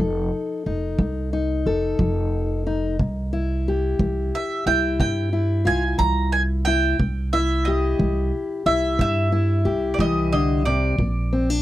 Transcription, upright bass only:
0.00 F1
0.66 F1
0.99 C2
1.66 F1
1.99 F1
3.00 C2
3.99 C2
4.66 C2
5.00 G2
5.66 C2
5.99 C2
7.00 C2
7.99 C2
8.66 C2
8.99 G2
9.65 C2
9.99 C2
10.98 A#1

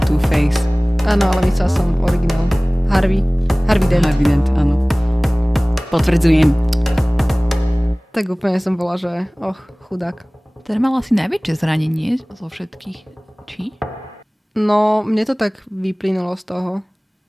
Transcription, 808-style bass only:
0.02 A#1
0.24 A#1
0.34 A#1
1.43 F1
1.64 F2
1.76 F1
2.08 F1
2.51 F1
2.95 F1
3.50 F1
3.71 F1
4.25 C2
4.90 A#1
5.24 A#1
5.56 A#1
5.99 A#1
6.43 A#1
6.98 A#1
7.19 A#1
7.29 A#1

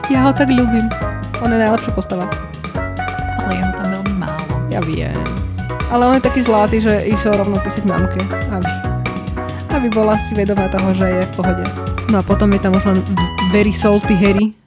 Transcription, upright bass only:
0.15 B1
1.01 G#1
1.45 G#1
1.88 D#2
2.75 F#1
3.18 F#1
3.62 C#2
4.50 B1
4.93 B1
5.37 F#2
5.59 B1
5.80 C#2
6.03 D#2
6.24 E2
7.11 C#2
7.32 G#1
7.98 F#2
8.85 B1
9.05 F#2
9.71 E2
10.57 C#2
10.79 G#1
11.44 F#2
12.31 B1
12.52 F#2
13.17 E2
14.04 C#2
14.26 G#1

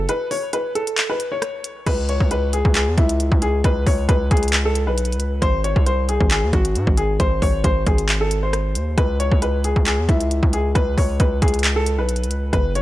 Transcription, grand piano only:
0.09 B4
0.31 C#5
0.53 B4
0.75 A4
1.10 B4
1.32 C#5
1.87 B4
2.09 C#5
2.31 B4
2.53 G#4
2.75 G#4
2.98 E4
3.42 G#4
3.65 B4
3.86 C#5
4.09 B4
4.31 G#4
4.65 A4
4.87 B4
5.42 C5
5.64 C#5
5.86 C5
6.09 G#4
6.31 G#4
6.53 F#4
6.97 G#4
7.20 C5
7.42 C#5
7.64 C5
7.87 G#4
8.21 A4
8.43 C5
8.98 B4
9.20 C#5
9.42 B4
9.64 G#4
9.87 G#4
10.09 E4
10.53 G#4
10.75 B4
10.97 C#5
11.20 B4
11.42 G#4
11.76 A4
11.99 B4
12.53 B4
12.75 C#5

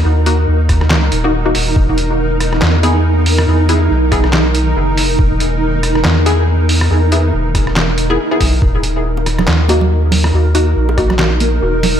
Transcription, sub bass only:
0.05 D#2
0.48 D#2
0.92 D2
1.12 D#1
1.55 D#1
1.76 E1
2.62 E2
3.47 E2
3.90 B1
4.76 F#1
5.19 E1
6.05 E2
6.91 E2
7.33 E1
8.40 B1
8.62 D#1
9.48 D#2
10.33 D#2
10.76 A#1
11.62 E1

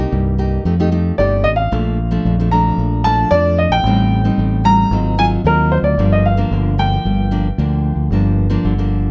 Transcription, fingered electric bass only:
0.12 C2
0.65 F2
1.19 G1
1.44 A1
1.72 A#1
2.25 A#1
2.78 A#1
3.31 F2
3.69 A#1
3.83 A1
4.38 A1
4.91 G#1
5.44 D#2
5.83 D2
5.98 G1
6.51 G1
7.05 G1
7.58 D2
7.96 D2
8.10 G1
8.65 G1

